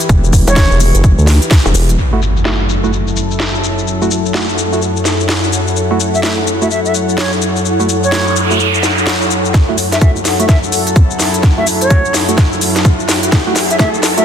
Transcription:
Already playing: E3 E4 G4 B4
0.00 closed hi-hat, shaker
0.09 E1, kick, closed hi-hat, shaker
0.24 shaker
0.33 E1, kick, open hi-hat, shaker
0.47 E1 C#5, closed hi-hat, shaker
0.56 kick, snare, closed hi-hat, shaker
0.71 E1, shaker
0.80 open hi-hat, shaker
0.95 F#1, closed hi-hat, shaker
1.04 kick, closed hi-hat, shaker
1.18 D2, shaker
1.27 snare, open hi-hat, shaker
1.42 closed hi-hat, shaker
1.51 kick, snare, closed hi-hat, shaker
1.66 E1, shaker
1.75 E1, open hi-hat, shaker
1.89 closed hi-hat, shaker
1.98 F#2 F#3 E4 A4, impact, shaker
2.13 A3 E4 F#4
2.22 shaker
2.35 A4, shaker
2.45 A3 E4 F#4, snare, shaker
2.61 C#5
2.69 shaker
2.84 A3 E4 F#4, shaker
2.93 shaker
3.03 F#5
3.08 shaker
3.17 shaker
3.31 shaker
3.40 snare, shaker
3.55 shaker
3.64 shaker
3.78 shaker
3.87 shaker
4.02 A3 E4 F#4, shaker
4.11 shaker
4.26 shaker
4.34 A3 E4 F#4, snare, shaker
4.49 shaker
4.58 shaker
4.73 A3 E4 F#4, shaker
4.82 shaker
4.97 shaker
5.05 snare, shaker
5.20 shaker
5.29 snare, shaker
5.44 shaker
5.53 shaker
5.67 shaker
5.77 shaker
5.91 A3 E4 F#4
6.00 shaker
6.14 E5, shaker
6.23 A3 E4 F#4 E5, snare, shaker
6.47 shaker
6.62 A3 E4 F#4 E5, shaker
6.71 E5, shaker
6.85 E5, shaker
6.95 shaker
7.09 shaker
7.18 C#5, snare, shaker
7.33 shaker
7.42 shaker
7.56 shaker
7.65 noise sweep, shaker
7.80 A3 E4 F#4, shaker
7.89 shaker
8.04 C#5, shaker
8.12 A3 E4 F#4, snare, shaker
8.27 shaker
8.36 shaker
8.51 A3 E4 F#4, shaker
8.60 shaker
8.74 shaker
8.83 snare, shaker
8.98 shaker
9.07 snare, shaker
9.22 shaker
9.31 shaker
9.45 shaker
9.54 F#2 F#3 E4 A4, kick, snare, closed hi-hat, riser, shaker
9.69 A3 E4 F#4
9.78 open hi-hat, shaker
9.92 E5, snare, closed hi-hat, shaker
10.01 A3 E4 F#4 E5, kick, closed hi-hat, shaker
10.16 shaker
10.25 snare, open hi-hat, shaker
10.40 A3 E4 F#4 E5, closed hi-hat, shaker
10.49 E5, kick, snare, closed hi-hat, shaker
10.63 shaker
10.72 open hi-hat, shaker
10.87 closed hi-hat, shaker
10.96 kick, closed hi-hat, shaker
11.11 shaker
11.20 snare, open hi-hat, shaker
11.34 closed hi-hat, shaker
11.43 kick, snare, closed hi-hat, shaker
11.58 A3 E4 F#4 E5
11.67 open hi-hat, shaker
11.81 C#5, closed hi-hat, shaker
11.90 A3 E4 F#4, kick, closed hi-hat, shaker
12.05 shaker
12.14 snare, open hi-hat, shaker
12.29 A3 E4 F#4, closed hi-hat, shaker
12.38 kick, snare, closed hi-hat, shaker
12.53 shaker
12.61 open hi-hat, shaker
12.76 snare, closed hi-hat, shaker
12.85 kick, closed hi-hat, shaker
13.00 shaker
13.09 snare, open hi-hat, shaker
13.23 closed hi-hat, shaker
13.32 kick, snare, closed hi-hat, shaker
13.47 A3 E4 F#4
13.56 snare, open hi-hat, shaker
13.70 E5, closed hi-hat, shaker
13.79 A3 E4 F#4 E5, kick, snare, closed hi-hat, shaker
13.94 shaker
14.03 snare, open hi-hat, shaker
14.18 A3 E4 F#4 E5, closed hi-hat, shaker

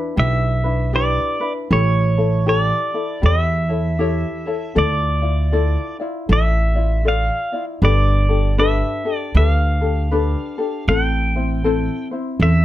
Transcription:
Already playing: D4 E4 B4
0.16 B1 D4 E4 G4 B4 E5
0.64 D4 E4 B4
0.93 D4 E4 G4 B4 D5
1.40 D4 E4 B4
1.70 A1 E4 G4 A4 C#5
2.16 E4 A4 C#5
2.46 E4 G4 A4 C#5
2.60 D5
2.94 E4 A4
3.22 E2 E4 G4 A4 C#5
3.26 E5
3.69 E4 A4 C#5
3.99 E4 G4 A4 C#5
4.46 E4 A4 C#5
4.75 D2 E4 F4 A4 D5
5.22 E4 F4 D5
5.52 E4 F4 A4 D5
6.00 E4 F4 D5
6.29 A1 E4 F4 A4 D5 E5
6.75 E4 F4 D5
7.05 F4 A4 D5 F5
7.53 E4 F4 D5
7.82 G1 D4 G4 A4 B4 D5
8.29 D4 G4 A4
8.58 D4 G4 A4 B4 E5
9.05 D4 G4 A4
9.17 D5
9.35 D2 D4 G4 A4 B4 E5
9.48 F5
9.81 D4 G4 A4
10.11 D4 G4 A4 B4
10.58 D4 G4 A4
10.88 A1 C4 E4 A4 C5 G5
11.35 C4 E4 C5
11.64 C4 E4 A4 C5
12.11 C4 E4 C5
12.40 E2 C4 E4 A4 C5 E5

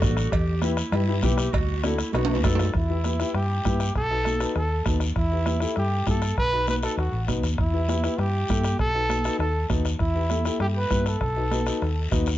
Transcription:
0.01 A1 D4 F#4 A4, bombo low, bombo rim, high conga, low conga, low timbale, short guiro
0.17 bombo rim, short guiro
0.31 E2 G4, bombo low, bombo rim, cowbell, high conga, long guiro
0.62 E4 G4 B4, bombo rim, high conga, short guiro
0.77 bombo rim, short guiro
0.92 G2 E4 G4 B4, bombo rim, cowbell, high conga, low conga, long guiro
1.08 E4 G4 B4
1.22 B1 E4 G4 B4, bombo low, bombo rim, high conga, short guiro
1.38 bombo rim, short guiro
1.52 D2 F#4, bombo low, bombo rim, cowbell, high conga, low conga, long guiro
1.83 D4 E4 F#4 A4, bombo rim, high conga, short guiro
1.98 bombo rim, short guiro
2.13 B1 D#4 F#4 B4, bombo rim, cowbell, high conga, high timbale, long guiro
2.25 high timbale
2.29 D#4 F#4 B4, high conga
2.35 low timbale
2.44 F#2 D#4 F#4 A4 B4, bombo low, bombo rim, low timbale, short guiro
2.55 low timbale, short guiro
2.59 bombo rim, low conga
2.65 low timbale
2.74 E2 E4, bombo low, bombo rim, high conga, long guiro
2.89 E4 G4 B4
3.04 E4 G4 B4, bombo rim, high conga, short guiro
3.20 E4 G4 B4, bombo rim, short guiro
3.34 G2 G4, bombo rim, high conga, long guiro
3.65 G2 E4 G4 B4, bombo low, bombo rim, high conga, short guiro
3.80 bombo rim, short guiro
3.95 B1 A4, bombo low, bombo rim, high conga, long guiro
4.10 D#4 F#4 B4
4.25 D#4 F#4 A4, bombo rim, high conga, short guiro
4.40 D#4 F#4 B4, bombo rim, short guiro
4.56 D#2 A4, bombo rim, long guiro
4.85 D#2 D#4 F#4 B4, bombo low, bombo rim, high conga, short guiro
5.00 bombo rim, short guiro
5.16 E2 E4, bombo low, bombo rim, long guiro
5.32 E4 G4 B4
5.46 E4 G4 B4, bombo rim, high conga, short guiro
5.60 E4 G4 A4, bombo rim, short guiro
5.76 G2 G4, bombo rim, long guiro
6.07 G2 E4 G4 A4, bombo low, bombo rim, high conga, short guiro
6.22 bombo rim, short guiro
6.37 B1 B4, bombo low, bombo rim, high conga, long guiro
6.53 D#4 F#4 B4
6.67 D#4 F#4 B4, bombo rim, high conga, short guiro
6.83 D#4 F#4 A4 B4, bombo rim, short guiro
6.97 D#2 F#4, bombo rim, high conga, long guiro
7.12 A1
7.27 B1 D#4 F#4 B4, bombo low, bombo rim, high conga, short guiro
7.43 D#2, bombo rim, short guiro
7.58 E2 E4, bombo low, bombo rim, long guiro
7.73 E4 G4 B4
7.88 E4 G4 B4, bombo rim, high conga, short guiro
8.04 E4 G4 B4, bombo rim, short guiro
8.18 G2 G4, bombo rim, long guiro
8.48 G2 E4 G4 A4, bombo low, bombo rim, high conga, short guiro
8.64 bombo rim, short guiro
8.79 B1 A4, bombo low, bombo rim, long guiro
8.94 D#4 F#4 B4
9.09 D#4 F#4 B4, bombo rim, high conga, short guiro
9.24 D#4 F#4 B4, bombo rim, short guiro
9.39 D#2 A4, bombo rim, long guiro
9.70 D#2 D#4 F#4 B4, bombo low, bombo rim, high conga, short guiro
9.85 bombo rim, short guiro
9.99 E2 E4, bombo low, bombo rim, long guiro
10.15 E4 G4 B4
10.30 E4 G4 A4, bombo rim, high conga, short guiro
10.45 E4 G4 A4, bombo rim, short guiro
10.60 G2 G4, bombo rim, long guiro
10.77 B4
10.90 G2 E4 G4 B4, bombo low, bombo rim, high conga, short guiro
11.06 A4, bombo rim, short guiro
11.21 B1, bombo low, bombo rim, long guiro
11.36 D#4 F#4 B4
11.51 D#4 F#4 B4, bombo rim, high conga, short guiro
11.66 D#4 F#4 B4, bombo rim, short guiro
11.82 D#2, bombo rim, long guiro
12.11 D#2 D#4 F#4 B4, bombo low, bombo rim, high conga, short guiro
12.26 bombo rim, short guiro

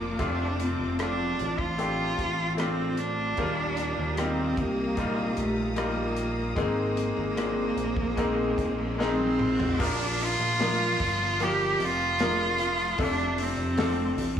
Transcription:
Already playing: F1 A#2 F3 A#3 D4 F4 D5 A#5 D6, downlifter
0.19 F1 C3 A3 C4 D4 F4 C5 A5, kick, closed hi-hat
0.60 C4, closed hi-hat
0.80 F1
0.99 A3 C4 D4 F4, cross-stick, closed hi-hat
1.39 A1, closed hi-hat
1.58 F4, kick
1.78 A3 C4 D4 G4, closed hi-hat
2.18 A1, kick, closed hi-hat
2.57 A3 C4 D4 F4, cross-stick, closed hi-hat
2.97 D4, closed hi-hat
3.37 D#2 A#2 D#3 G3 A#3 F4 G4 F5 A#5 D#6, kick, closed hi-hat
3.77 closed hi-hat
3.98 D#2
4.17 G3 A#3 C4 D#4 G4, cross-stick, closed hi-hat
4.57 C2 A#3, kick, closed hi-hat
4.97 A#2 G3 D#4 F4, kick, closed hi-hat
5.37 A#1 A3, closed hi-hat
5.76 G3 A#3 D#4 F4, cross-stick, closed hi-hat
5.80 A#3
6.16 closed hi-hat
6.56 G#1 G#2 D#3 G#3 A#3 C4 D#4 G#4 C5, kick, closed hi-hat, riser
6.60 A#3
6.97 closed hi-hat
7.17 G#1
7.36 G#3 A#3 C4 D4, cross-stick, closed hi-hat
7.77 A#1, closed hi-hat
7.97 kick
8.17 G#3 A#3 C4 D#4, kick, closed hi-hat
8.58 A#1, kick, closed hi-hat
8.98 G#3 A#3 C4 D#4, snare
9.05 C4
9.20 high tom
9.39 mid tom
9.60 floor tom
9.79 A#1 A#2 F3 A#3 D4 F4 A#4, kick, crash, downlifter
9.84 D4
10.20 F4, hi-hat pedal, open hi-hat
10.40 A#1
10.59 F3 A#3 D4 F4 A#4, snare, hi-hat pedal, open hi-hat
10.99 G1, kick, hi-hat pedal, open hi-hat
11.40 F3 A#3 D4 F4 G4, hi-hat pedal, open hi-hat
11.79 F1, hi-hat pedal, open hi-hat
11.85 F4
12.19 F3 A#3 D4 F4 A#4, snare, hi-hat pedal, open hi-hat
12.58 hi-hat pedal, open hi-hat
12.78 open hi-hat
12.98 F1 C3 A3 C4 D4 F4 A4, kick, hi-hat pedal, open hi-hat
13.19 hi-hat pedal
13.38 C4, hi-hat pedal, open hi-hat
13.58 F1
13.77 A3 C4 D4 F4 A4, snare, hi-hat pedal, open hi-hat
14.18 A1, hi-hat pedal, open hi-hat

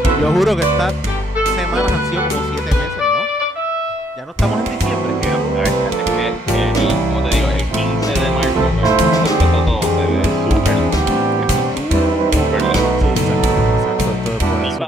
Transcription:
0.04 D#2 B3 C4 E4 F#4 A4 B4 C5 E5, kick, ride
0.19 D2 D3 C4 F#4 B4
0.61 D3 C4 F#4 B4 C5 D5, hi-hat pedal, ride
0.89 ride
1.04 G1 G3 B3 F#4 G4 A4, kick, ride
1.35 A4
1.45 G3 B3 F#4 A4, hi-hat pedal, ride
1.72 A3 B3 D4 F#4
1.76 B4
1.87 D2 G3 B3 F#4 A4, kick, ride
2.15 G4 A4 B4 F#5
2.30 G3 B3 F#4 A4, hi-hat pedal, ride
2.57 B4, ride
2.71 B4, kick, crash
2.99 D5
3.40 D5
3.56 E5
4.39 A2 G3 A3 B3 C4 E4 G4 B4, kick, ride
4.66 muted upright bass stroke, ride
4.80 G2 E3 A3 B3 C4 F#4 G4 B4, kick, hi-hat pedal, ride
5.07 G3 A3 B3 C4 E4
5.21 D2 E3 A3 B3 C4 G4, kick, ride
5.25 C4 G4 B4
5.47 G3 C4 E4 B4
5.65 C2 A3 C4 G4 B4, kick, hi-hat pedal, ride
5.89 F3 A#3 D4 A4, muted upright bass stroke, ride
6.06 A#1 G3 A#3 F4 A4, kick, ride
6.33 muted upright bass stroke
6.46 A1 F3 G3 A#3 D4 F4 G4 A4, kick, hi-hat pedal, ride
6.74 G3 A#3 C4 C#4 E4, snare, ride
6.90 C2 C3 E3 A#3 C#4, kick, ride
7.31 A#1 C3 E3 A#3 C#4, kick, hi-hat pedal, ride
7.59 ride
7.69 A1 F2 A3 C4 E4 F4
7.74 E3 A3 C4, kick, ride
8.01 snare
8.12 B1 F2 E3 F3 A3 C4 E4 G4, kick, hi-hat pedal, ride
8.16 C4
8.41 F3 A3 C4 E4 G4, ride
8.54 C2 F2 E3 F3 C4 E4 A4, kick
8.59 A3 C4
8.70 A1
8.82 F1 A3 E4 F4 C5, snare
8.98 D2 F2 E3 A3 C4, kick, hi-hat pedal, ride
9.12 snare
9.24 D3 C4 G4 G#4, muted upright bass stroke, snare, ride
9.40 E2 E3 C4 D4 G#4, kick, ride
9.67 kick
9.79 F2 D3 E3 G#3 C4 D4 G4, kick, hi-hat pedal, ride
9.83 G#4
10.08 E3 G#3 C4 D4 E4 G4 G#4
10.23 G2 E3 C4 D4 G#4, kick, ride
10.51 kick, ride
10.65 G#2 E3 C4 D4 G#4, kick, hi-hat pedal, ride
10.79 E2
10.90 D2 E3 B3 C4 G4, snare, ride
11.07 A2 G3 C4 D4, kick, ride
11.49 A2 B2 G3 C4 D4, kick, hi-hat pedal, ride
11.77 muted upright bass stroke, ride
11.89 E2 A2 G3 C4 D4 E4 B4, kick, ride
12.16 G3 C4 E4 B4
12.32 D2 A2 G3 C4 D4 E4 A4, kick, hi-hat pedal, ride
12.58 F#3 G3 A3 B3 D#4 E4 F#4 C5, ride
12.73 B1 B2 F#3 A3 D#4 F#4 B4, kick, snare, ride
13.00 F#3 B3 D#4 A4, kick
13.14 F#1 B2 F#3 A3 B3 D#4 A4, kick, hi-hat pedal, ride
13.43 kick, ride
13.56 A1 B2 F#3 A3 D#4, kick
13.83 muted upright bass stroke
13.98 B1 B2 F#3 A3 D#4, kick, hi-hat pedal, ride
14.26 ride
14.39 E2 E3 G3 B3 D4 E4 F#4, kick, ride

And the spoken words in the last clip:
Yo juro que estas semanas han sido como siete meses, ¿no? Ya no estamos en diciembre. Sí, no, la verdad es que, el, ¿cómo te digo? El 15 de marzo, que fue cuando empezó todo, se ve Mm. súper lejos. Lo siento súper lejos. Sí, exacto, exacto. Todo por mi eso.